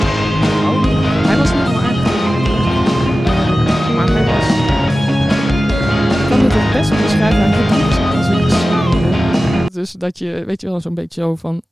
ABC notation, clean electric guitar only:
X:1
M:4/4
L:1/8
Q:1/4=149
K:Abmix
V:1 name="Clean electric guitar" clef=bass
A,, A, E, C A, E, A, F,, | F,, A, F, C A, F, A, F, | E,, G, E, B, G, E, G, D, | D, D A, F D A, D A, |
A,, A, E, C A, E, A, F,, | F,, A, F, C A, F, A, F, |]